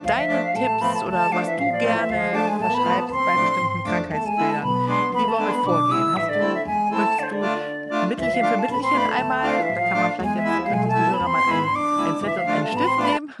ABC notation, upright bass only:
X:1
M:2/4
L:1/8
Q:1/4=118
K:none
V:1 name="Upright bass" clef=bass
D,, z A,,,2 | D,, z A,,,2 | D,, z A,,,2 | D,, A,,, ^G,,, F,,, |
E,, z B,,,2 | E,, z B,,,2 | A,,, z E,,2 | z4 |
D,,2 A,,,2 | D,,2 A,,,2 | E,,2 B,,,2 | E,, ^G,, E,, D,, |
D,,2 A,,,2 |]